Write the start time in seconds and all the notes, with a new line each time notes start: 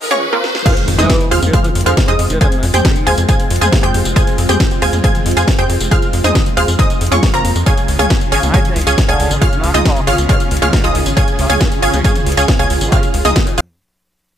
Already playing: F2 F3 C4 G#4, riser
0.00 kick, open hi-hat
0.11 C#4 F4 G#4 C#5 C#6, kick, mid tom
0.33 A#3 C4 F4 A#4
0.44 snare
0.55 snare
0.66 G#3 C4 F4 G#4 C5 F5 F6, kick, closed hi-hat, tambourine, crash, impact
0.77 closed hi-hat, tambourine
0.88 F2, open hi-hat
0.98 F2 D#4 G#4 C5 D#5 D#6, closed hi-hat, mid tom, tambourine
1.10 kick, snare, closed hi-hat, tambourine
1.21 closed hi-hat, tambourine
1.31 D#2 F4 G#4 C5 F5 F6, open hi-hat
1.42 F2, closed hi-hat, mid tom, tambourine
1.53 F4 G#4 C5 F5 F6, kick, closed hi-hat, mid tom, tambourine
1.64 closed hi-hat, tambourine
1.75 F2, open hi-hat
1.81 closed hi-hat
1.86 F2 F4 G#4 C5 F5 F6, closed hi-hat, tambourine
1.97 kick, snare, closed hi-hat, tambourine
2.08 F2 D#4 G#4 C5 D#5 D#6, closed hi-hat, tambourine
2.19 F2, open hi-hat
2.30 F1, closed hi-hat, tambourine
2.41 G#4 C5 F5 G#5 G#6, kick, closed hi-hat, tambourine
2.52 closed hi-hat, tambourine
2.63 F2, open hi-hat
2.74 F2 G4 G#4 C5 G5 G6, closed hi-hat, mid tom, tambourine
2.85 kick, snare, closed hi-hat, tambourine
2.96 closed hi-hat, tambourine
3.07 D#2 G#4 C5 F5 G#5 G#6, open hi-hat
3.18 F2, closed hi-hat, tambourine
3.29 G#4 C5 F5 G#5 G#6, kick, closed hi-hat, tambourine
3.40 closed hi-hat, tambourine
3.50 F2, open hi-hat
3.56 closed hi-hat
3.61 F2 G#4 C5 F5 G#5 G#6, mid tom, tambourine
3.72 kick, snare, open hi-hat, mid tom, tambourine
3.83 F2 G4 G#4 C5 G5 G6, closed hi-hat, tambourine
3.94 F2, open hi-hat
4.05 F1, closed hi-hat, tambourine
4.16 G#4 C5 F5 G#5 G#6, kick, closed hi-hat, tambourine
4.27 closed hi-hat, tambourine
4.38 F2, open hi-hat
4.49 F2 G4 G#4 C5 G5 G6, closed hi-hat, mid tom, tambourine
4.60 kick, snare, closed hi-hat, tambourine
4.71 closed hi-hat, tambourine
4.82 D#2 G#4 C5 F5 G#5 G#6, open hi-hat
4.93 F2, closed hi-hat, mid tom, tambourine
5.04 G#4 C5 F5 G#5 G#6, kick, closed hi-hat, mid tom, tambourine
5.15 closed hi-hat, tambourine
5.26 F2, open hi-hat
5.31 closed hi-hat
5.37 F2 G#4 C5 F5 G#5 G#6, closed hi-hat, tambourine
5.48 kick, snare, closed hi-hat, tambourine
5.58 F2 G4 G#4 C5 G5 G6, closed hi-hat, tambourine
5.69 F2, open hi-hat
5.80 F1, closed hi-hat, tambourine
5.91 F4 G#4 C5 F5 F6, kick, closed hi-hat, tambourine
6.02 closed hi-hat, tambourine
6.13 F2, open hi-hat
6.24 F2 D#4 G#4 C5 D#5 D#6, closed hi-hat, mid tom, tambourine
6.35 kick, snare, closed hi-hat, tambourine
6.46 closed hi-hat, tambourine
6.57 D#2 F4 G#4 C5 F5 F6, open hi-hat
6.68 F2, closed hi-hat, tambourine
6.79 D#4 G#4 C5 D#5 D#6, kick, closed hi-hat, tambourine
6.90 closed hi-hat, tambourine
7.01 F2, open hi-hat
7.07 closed hi-hat
7.12 F2 C#4 F4 G#4 C#5 C#6, closed hi-hat, mid tom, tambourine
7.23 kick, snare, open hi-hat, mid tom, tambourine
7.34 F1 A#3 C4 F4 A#4 A#5, closed hi-hat, tambourine
7.45 F2, open hi-hat
7.56 F2, closed hi-hat, tambourine
7.66 C#3 C#4 F4 G#4 C#5 F5 G#5 G#6, kick, closed hi-hat, tambourine
7.77 closed hi-hat, tambourine
7.88 C#2, open hi-hat
7.99 C#2 G#4 C#5 F5 G#5 G#6, closed hi-hat, mid tom, tambourine
8.10 kick, snare, closed hi-hat, tambourine
8.21 closed hi-hat, tambourine
8.32 G#1 G#4 C#5 F5 G#5 G#6, open hi-hat
8.43 C#2, closed hi-hat, mid tom, tambourine
8.54 G#4 C#5 F5 G#5 G#6, kick, closed hi-hat, mid tom, tambourine
8.65 closed hi-hat, tambourine
8.76 C#2, open hi-hat
8.81 closed hi-hat
8.87 C#2 G#4 C#5 F5 G#5 G#6, closed hi-hat, tambourine
8.98 kick, snare, closed hi-hat, tambourine
9.08 C#2 G#4 C#5 F5 G#5 G#6, closed hi-hat, tambourine
9.20 C#2, open hi-hat
9.31 G#1, closed hi-hat, tambourine
9.41 F4 G#4 C#5 F5 F6, kick, closed hi-hat, tambourine
9.53 closed hi-hat, tambourine
9.63 C#2, open hi-hat
9.74 C#2 D#4 F4 G#4 D#5 D#6, closed hi-hat, mid tom, tambourine
9.85 kick, snare, closed hi-hat, tambourine
9.96 closed hi-hat, tambourine
10.07 G#1 F4 G#4 C#5 F5 F6, open hi-hat
10.18 C#2, closed hi-hat, tambourine
10.29 F4 G#4 C#5 F5 F6, kick, closed hi-hat, tambourine
10.40 closed hi-hat, tambourine
10.51 C#2, open hi-hat
10.57 closed hi-hat
10.62 C#2 F4 G#4 C#5 F5 F6, closed hi-hat, mid tom, tambourine
10.73 kick, snare, open hi-hat, mid tom, tambourine
10.84 C#2 D#4 F4 G#4 D#5 D#6, closed hi-hat, tambourine
10.95 C#2, open hi-hat
11.06 G#1, closed hi-hat, tambourine
11.17 G#4 C#5 F5 G#5 G#6, kick, closed hi-hat, tambourine
11.28 closed hi-hat, tambourine
11.39 C#2, open hi-hat
11.50 C#2 G#4 C#5 F5 G#5 G#6, closed hi-hat, mid tom, tambourine
11.61 kick, snare, closed hi-hat, tambourine
11.72 closed hi-hat, tambourine
11.82 G#1 G#4 C#5 F5 G#5 G#6, open hi-hat
11.94 C#2, closed hi-hat, mid tom, tambourine
12.04 G#4 C#5 F5 G#5 G#6, kick, closed hi-hat, mid tom, tambourine
12.15 closed hi-hat, tambourine
12.26 C#2, open hi-hat
12.32 closed hi-hat
12.37 C#2 G#4 C#5 F5 G#5 G#6, closed hi-hat, tambourine
12.48 kick, snare, closed hi-hat, tambourine
12.59 C#2 G#4 C#5 F5 G#5 G#6, closed hi-hat, tambourine
12.70 C#2, open hi-hat
12.81 G#1, closed hi-hat, tambourine
12.92 F4 G#4 C#5 F5 F6, kick, closed hi-hat, tambourine
13.03 closed hi-hat, tambourine
13.14 C#2, open hi-hat
13.25 C#2 D#4 F4 G#4 D#5 D#6, closed hi-hat, mid tom, tambourine
13.36 kick, snare, closed hi-hat, tambourine
13.47 closed hi-hat, tambourine
13.58 open hi-hat